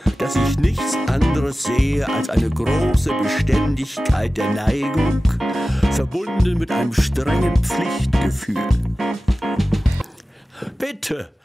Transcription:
0.06 muted clean electric guitar stroke, kick, snare, closed hi-hat
0.20 clean electric guitar C#4 F4 G#4 C#5
0.35 fingered electric bass G1, clean electric guitar C#4 F4 G#4 C#5, open hi-hat
0.49 muted clean electric guitar stroke, closed hi-hat
0.63 fingered electric bass F1, muted clean electric guitar stroke, kick, closed hi-hat
0.78 clean electric guitar C4 D#4 G#4 C5
0.92 clean electric guitar C4 D#4 G#4 C5, open hi-hat
1.06 fingered electric bass A#1, muted clean electric guitar stroke, closed hi-hat
1.21 fingered electric bass C2, clean electric guitar C4 D#4 G#4 C5, kick, snare, closed hi-hat
1.36 muted clean electric guitar stroke
1.50 muted clean electric guitar stroke, open hi-hat
1.63 clean electric guitar C4 D#4 G#4 C5, closed hi-hat
1.79 fingered electric bass G#1, muted clean electric guitar stroke, kick, closed hi-hat
1.93 muted clean electric guitar stroke
2.07 clean electric guitar C4 D#4 G#4 C5, open hi-hat
2.22 muted clean electric guitar stroke, snare, closed hi-hat
2.36 fingered electric bass D#2, muted clean electric guitar stroke, kick, snare, closed hi-hat
2.52 muted clean electric guitar stroke
2.66 fingered electric bass G1, clean electric guitar C4 D#4 G#4 C5, open hi-hat
2.80 clean electric guitar C4 D#4 G#4 D#5, closed hi-hat
2.94 fingered electric bass F1, muted clean electric guitar stroke, kick, closed hi-hat
3.09 clean electric guitar C4 D#4 G#4 C5
3.23 clean electric guitar C4 D#4 G#4 D#5, open hi-hat
3.39 fingered electric bass G#1, muted clean electric guitar stroke, closed hi-hat
3.52 fingered electric bass G#1, clean electric guitar C4 D#4 G#4 C5, kick, snare, closed hi-hat
3.68 muted clean electric guitar stroke
3.81 muted clean electric guitar stroke, open hi-hat
3.95 clean electric guitar C4 D#4 G#4 D#5, closed hi-hat
4.09 fingered electric bass F1, muted clean electric guitar stroke, kick, closed hi-hat
4.25 muted clean electric guitar stroke
4.38 clean electric guitar C4 D#4 G#4 C5, open hi-hat
4.52 muted clean electric guitar stroke, closed hi-hat
4.67 muted clean electric guitar stroke, kick, snare, closed hi-hat
4.82 clean electric guitar C4 D#4 G#4 C5
4.97 fingered electric bass G#1, clean electric guitar C4 D#4 G#4 C5, open hi-hat
5.11 muted clean electric guitar stroke, closed hi-hat
5.25 fingered electric bass A#1, muted clean electric guitar stroke, kick, closed hi-hat
5.40 clean electric guitar G#3 C#4 F4 A#4
5.53 clean electric guitar G#3 C#4 F4 A#4, open hi-hat
5.69 fingered electric bass C2, closed hi-hat
5.83 fingered electric bass C#2, clean electric guitar G#3 C#4 F4 A#4, kick, snare, closed hi-hat
5.98 muted clean electric guitar stroke
6.11 muted clean electric guitar stroke, open hi-hat
6.25 clean electric guitar G#3 C#4 F4 A#4, closed hi-hat
6.40 fingered electric bass A#1, muted clean electric guitar stroke, kick, closed hi-hat
6.56 muted clean electric guitar stroke
6.68 clean electric guitar G#3 C#4 F4 A#4, open hi-hat
6.83 muted clean electric guitar stroke, closed hi-hat
6.98 fingered electric bass C#2, muted clean electric guitar stroke, kick, snare, closed hi-hat
7.12 muted clean electric guitar stroke
7.26 fingered electric bass G#1, clean electric guitar G#3 C#4 F4 A#4, open hi-hat
7.41 clean electric guitar G#3 C#4 F4 C5, closed hi-hat
7.56 fingered electric bass A#1, muted clean electric guitar stroke, kick, closed hi-hat
7.70 clean electric guitar G#3 C#4 F4 A#4
7.84 clean electric guitar G#3 C#4 F4 C5, open hi-hat
7.99 fingered electric bass C2, muted clean electric guitar stroke, closed hi-hat
8.13 fingered electric bass C2, clean electric guitar G#3 C#4 F4 A#4, kick, snare, closed hi-hat
8.27 muted clean electric guitar stroke
8.42 muted clean electric guitar stroke, open hi-hat
8.56 clean electric guitar G#3 C#4 F4 C5, closed hi-hat
8.71 fingered electric bass A#1, muted clean electric guitar stroke, kick, closed hi-hat
8.85 muted clean electric guitar stroke
8.99 clean electric guitar G#3 C#4 F4 A#4, open hi-hat
9.13 muted clean electric guitar stroke, snare, closed hi-hat
9.28 muted clean electric guitar stroke, kick, snare
9.42 clean electric guitar G#3 C#4 F4 A#4
9.56 fingered electric bass G1, muted clean electric guitar stroke, snare
9.72 muted clean electric guitar stroke, snare
9.85 fingered electric bass F1, muted clean electric guitar stroke, kick, crash

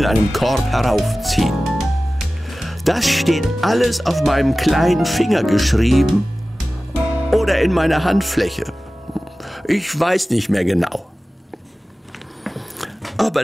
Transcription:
Already playing: upright bass B1, grand piano E3 G#3 B3 D#4
0.02 mid tom
0.16 upright bass F#1, kick, crash
0.44 grand piano G#5
0.57 upright bass G#1, grand piano F#5, kick, hi-hat pedal, ride
0.83 grand piano D#5, ride
0.98 upright bass A1, grand piano E5, kick, ride
1.12 upright bass F#1
1.25 upright bass E1, grand piano F#5
1.39 upright bass B1, grand piano E3 G#3 A3 C#4 G#5, kick, hi-hat pedal, ride
1.66 grand piano A5, ride
1.80 upright bass C#2, grand piano G5, kick, ride
2.21 upright bass D#2, kick, hi-hat pedal, ride
2.48 snare
2.62 upright bass E2, kick, ride
3.02 upright bass F#2, grand piano E3 B3 C#4 G4 C#5, kick, hi-hat pedal, ride
3.28 grand piano A#4, ride
3.43 upright bass G#2, grand piano B4, kick, ride
3.57 snare
3.70 snare
3.84 upright bass E2, kick, hi-hat pedal, ride
4.11 grand piano D#5, ride
4.26 upright bass C#2, grand piano E5, kick, ride
4.56 grand piano F#5
4.68 upright bass B1, grand piano E3 G#3 B3 D#4, kick, hi-hat pedal, ride
4.72 grand piano G#5
4.99 grand piano F5
5.13 upright bass G#1, grand piano F#5, kick, ride
5.42 grand piano F#3 G#3 C#4 D#4
5.59 upright bass C#2, kick, hi-hat pedal, ride
5.90 grand piano F#3 G#3 C#4 F#4, snare, ride
6.08 upright bass A1, kick, ride
6.60 upright bass B1, kick, hi-hat pedal, ride
6.95 upright bass C#2, grand piano C#3 B3 C#4 E4 E5, kick, crash
7.75 grand piano G#4
7.82 grand piano C#5
7.90 grand piano E5
7.99 grand piano G#5
8.09 grand piano C#6
8.20 grand piano E6
8.32 grand piano G#6

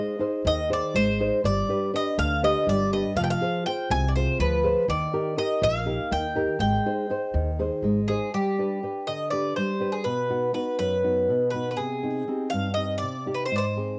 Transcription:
Already playing: nylon-string guitar G#3 D#4 G#4 C5, bouzouki D#5
0.19 nylon-string guitar D#4 G#4 C5
0.45 upright bass D#2, nylon-string guitar D#3, bouzouki D#5
0.69 nylon-string guitar D#4 G#4 C5, bouzouki D5
0.94 upright bass G#1, nylon-string guitar G#3, bouzouki C5
1.20 nylon-string guitar D#4 G#4 C5
1.44 upright bass G1, nylon-string guitar G3, bouzouki D5
1.69 nylon-string guitar D4 G4 B4
1.94 nylon-string guitar D4 G4 B4, bouzouki D#5
2.18 upright bass D2, nylon-string guitar D3, bouzouki F5
2.43 nylon-string guitar D4 G4 B4, bouzouki D#5
2.67 upright bass G1, nylon-string guitar G3, bouzouki D5
2.93 nylon-string guitar D4 G4 B4, bouzouki D#5
3.16 upright bass F1, nylon-string guitar F3, bouzouki F5
3.24 bouzouki G5
3.30 bouzouki F5
3.41 nylon-string guitar F4 G#4 C5
3.66 nylon-string guitar F4 G#4 C5, bouzouki G5
3.90 upright bass C2, nylon-string guitar C3, bouzouki G#5
4.08 bouzouki D5
4.16 nylon-string guitar F4 G#4 C5, bouzouki C5
4.39 upright bass D2, nylon-string guitar F3, bouzouki B4
4.64 nylon-string guitar F4 G#4 C5
4.88 upright bass D#2, nylon-string guitar D#3, bouzouki D5
5.13 nylon-string guitar D#4 G4 A#4
5.37 nylon-string guitar D#4 G4 A#4, bouzouki D#5
5.61 upright bass A#1, nylon-string guitar A#3, bouzouki F5
5.86 nylon-string guitar D#4 G4 A#4
6.11 upright bass D#2, nylon-string guitar D#3, bouzouki G5
6.35 nylon-string guitar D#4 G4 A#4
6.59 upright bass G#1, nylon-string guitar G#3, bouzouki G5
6.86 nylon-string guitar D#4 G#4 C5
7.10 nylon-string guitar D#4 G#4 C5
7.34 upright bass D#2, nylon-string guitar D#3
7.59 nylon-string guitar D#4 G#4 C5
7.82 upright bass G#1, nylon-string guitar G#3
8.08 nylon-string guitar D#4 G#4 C5, bouzouki G#4
8.34 nylon-string guitar G3, bouzouki G4
8.58 nylon-string guitar D4 G4 B4
8.83 nylon-string guitar D4 G4 B4
9.07 nylon-string guitar D3, bouzouki D#5
9.31 nylon-string guitar D4 G4 B4, bouzouki D5
9.56 nylon-string guitar G3, bouzouki C5
9.80 nylon-string guitar D4 G4 B4
9.92 bouzouki G#4
10.04 nylon-string guitar B2, bouzouki B4
10.29 nylon-string guitar B3 D#4 F#4
10.53 nylon-string guitar B3 D#4 F#4, bouzouki B4
10.79 nylon-string guitar F#2, bouzouki B4
11.03 nylon-string guitar B3 D#4 F#4
11.29 nylon-string guitar B2
11.50 nylon-string guitar B3, bouzouki B4
11.55 nylon-string guitar D#4 F#4
11.71 bouzouki B4
11.77 nylon-string guitar C3, bouzouki G#4
12.03 nylon-string guitar C4 D#4 G5
12.28 nylon-string guitar C4 D#4 G4
12.50 nylon-string guitar G2, bouzouki F5
12.74 nylon-string guitar C4 D#4 G4, bouzouki D#5
12.98 bouzouki D5
13.02 nylon-string guitar C3
13.26 nylon-string guitar C4 D#4 G4
13.34 bouzouki B4
13.46 bouzouki C5
13.51 nylon-string guitar G#2
13.56 bouzouki C5 D5
13.76 nylon-string guitar C4 D#4 G#4

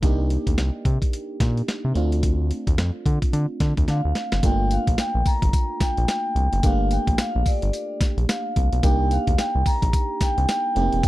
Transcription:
0.02 analog synth bass C2, fm electric piano A#3 D4 D#4 G4, kick, closed hi-hat
0.30 closed hi-hat
0.47 analog synth bass D2, kick, closed hi-hat
0.57 analog synth bass C2, snare, closed hi-hat
0.85 analog synth bass C3, kick, closed hi-hat
1.02 kick, closed hi-hat
1.13 closed hi-hat
1.40 analog synth bass A#2, kick, snare, closed hi-hat
1.57 closed hi-hat
1.68 snare, closed hi-hat
1.85 analog synth bass C3
1.94 analog synth bass D2, fm electric piano A3 C4 D4 F4, closed hi-hat
2.12 closed hi-hat
2.23 kick, closed hi-hat
2.51 closed hi-hat
2.67 analog synth bass D2, kick, closed hi-hat
2.78 analog synth bass F2, snare, closed hi-hat
3.06 analog synth bass D3, kick, closed hi-hat
3.22 kick, closed hi-hat
3.33 analog synth bass D3, closed hi-hat
3.60 analog synth bass D3, kick, snare, closed hi-hat
3.77 analog synth bass D2, kick, closed hi-hat
3.88 analog synth bass D3, vibraphone F5, snare, closed hi-hat
4.05 analog synth bass D2
4.15 snare, closed hi-hat
4.32 analog synth bass F#1, snare, closed hi-hat
4.43 analog synth bass G1, fm electric piano A3 A#3 D4 F4, vibraphone G5, kick, closed hi-hat, tambourine
4.71 vibraphone F5, closed hi-hat, tambourine
4.87 analog synth bass A#1, kick, closed hi-hat
4.98 vibraphone G5, snare, closed hi-hat, tambourine
5.14 analog synth bass A#1
5.25 vibraphone A#5, kick, open hi-hat, tambourine
5.42 analog synth bass G1, kick, closed hi-hat
5.53 kick, closed hi-hat, tambourine
5.80 analog synth bass A#1, vibraphone G5, kick, snare, closed hi-hat, tambourine
5.97 analog synth bass A#1, closed hi-hat
6.08 vibraphone G5, snare, closed hi-hat, tambourine
6.35 analog synth bass C2, closed hi-hat
6.53 analog synth bass F#1, closed hi-hat
6.63 analog synth bass G1, fm electric piano A3 A#3 D4 G4, vibraphone F5, kick, closed hi-hat, tambourine
6.91 vibraphone G5, closed hi-hat, tambourine
7.07 analog synth bass A#1, kick, closed hi-hat
7.18 vibraphone F5, snare, closed hi-hat, tambourine
7.35 analog synth bass A#1
7.46 vibraphone D5, kick, open hi-hat, tambourine
7.62 analog synth bass G1, closed hi-hat
7.73 closed hi-hat, tambourine
8.01 analog synth bass A#1, kick, snare, closed hi-hat, tambourine
8.17 analog synth bass A#1, closed hi-hat
8.29 vibraphone F5, snare, closed hi-hat, tambourine
8.56 analog synth bass C2, kick, closed hi-hat
8.72 analog synth bass B1, closed hi-hat
8.83 analog synth bass C2, fm electric piano A#3 D4 D#4 G4, vibraphone G5, kick, closed hi-hat, tambourine
9.11 vibraphone F5, closed hi-hat, tambourine
9.27 analog synth bass D2, kick, closed hi-hat
9.38 vibraphone G5, snare, closed hi-hat, tambourine
9.55 analog synth bass C2
9.66 vibraphone A#5, kick, open hi-hat, tambourine
9.82 analog synth bass A#1, kick, closed hi-hat
9.93 kick, closed hi-hat, tambourine
10.21 analog synth bass C2, vibraphone G5, kick, snare, closed hi-hat, tambourine
10.37 analog synth bass C2, closed hi-hat
10.48 vibraphone G5, snare, closed hi-hat, tambourine
10.75 analog synth bass F1, fm electric piano A3 C4 D#4 G4, closed hi-hat
10.82 fm electric piano A#3
10.92 analog synth bass E1, closed hi-hat
11.03 analog synth bass F1, kick, closed hi-hat, tambourine

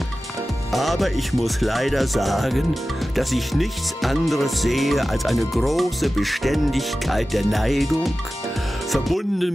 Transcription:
Already playing: grand piano G3 A#3 D4 F4 A#4, string section G4 F5 A#5
0.12 closed hi-hat, high woodblock
0.24 open hi-hat
0.36 grand piano G3 A#3 D4 F4 A#4, closed hi-hat
0.48 fingered electric bass G1, grand piano G3 A#3 D4 F4 A#4, kick, closed hi-hat
0.62 fingered electric bass A#1, closed hi-hat
0.73 grand piano G3 A#3 D4 F4 A#4, open hi-hat
0.87 fingered electric bass G1, closed hi-hat, high woodblock
0.99 kick, snare, closed hi-hat
1.13 closed hi-hat
1.25 kick, open hi-hat
1.38 closed hi-hat
1.50 kick, closed hi-hat
1.63 open hi-hat
1.75 snare, open hi-hat, high woodblock
1.88 fingered electric bass G1, closed hi-hat
2.00 kick, snare, closed hi-hat
2.13 grand piano G3 A#3 D4 F4 A#4, closed hi-hat, high woodblock
2.25 fingered electric bass D2, grand piano G3 A#3 D4 F4 C5, open hi-hat
2.39 closed hi-hat
2.50 fingered electric bass C2, grand piano G3 A#3 C4 E4 A#4, string section A#4 E5 C6, kick, closed hi-hat
2.64 fingered electric bass E2, closed hi-hat
2.75 grand piano G3 A#3 C4 E4 A#4, open hi-hat
2.89 fingered electric bass C2, closed hi-hat, high woodblock
3.01 kick, snare, closed hi-hat
3.15 closed hi-hat
3.27 open hi-hat
3.40 closed hi-hat
3.52 kick, closed hi-hat
3.65 closed hi-hat
3.77 fingered electric bass E2, open hi-hat
3.90 closed hi-hat
4.02 kick, snare, closed hi-hat
4.16 closed hi-hat, high woodblock
4.27 open hi-hat
4.40 grand piano G3 A#3 C4 E4 A#4, closed hi-hat
4.52 fingered electric bass C2, grand piano G3 A#3 C4 E4 A#4, kick, closed hi-hat
4.66 fingered electric bass E2, closed hi-hat
4.77 grand piano G3 A#3 C4 E4 A#4, open hi-hat
4.91 fingered electric bass C2, closed hi-hat, high woodblock
5.03 kick, snare, closed hi-hat
5.16 closed hi-hat
5.28 open hi-hat
5.41 closed hi-hat
5.53 kick, closed hi-hat
5.67 open hi-hat
5.79 snare, open hi-hat, high woodblock
5.92 fingered electric bass C2, closed hi-hat
6.04 kick, snare, closed hi-hat
6.17 closed hi-hat, high woodblock
6.29 muted fingered electric bass stroke, open hi-hat
6.41 fingered electric bass G1, grand piano G3 A#3 C4 E4 A#4, closed hi-hat
6.53 fingered electric bass G1, grand piano G3 A#3 D4 F4 A#4, string section G4 F5 A#5, kick, closed hi-hat
6.67 fingered electric bass A#1, closed hi-hat
6.78 grand piano G3 A#3 D4 F4 A#4, open hi-hat
6.92 fingered electric bass G1, closed hi-hat, high woodblock
7.05 kick, snare, closed hi-hat
7.18 closed hi-hat
7.30 open hi-hat
7.43 closed hi-hat
7.55 kick, closed hi-hat
7.68 closed hi-hat
7.80 fingered electric bass A#1, open hi-hat
7.94 closed hi-hat
8.05 kick, snare, closed hi-hat
8.19 closed hi-hat, high woodblock
8.31 open hi-hat
8.43 grand piano G3 A#3 D4 F4 A#4, closed hi-hat
8.55 fingered electric bass G1, grand piano G3 A#3 D4 F4 A#4, kick, closed hi-hat
8.69 fingered electric bass A#1, closed hi-hat
8.80 grand piano G3 A#3 D4 F4 A#4, open hi-hat
8.94 fingered electric bass G1, closed hi-hat, high woodblock
9.06 kick, snare, closed hi-hat

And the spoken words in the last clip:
Aber ich muss leider sagen, dass ich nichts anderes sehe als eine große Beständigkeit der Neigung, verbunden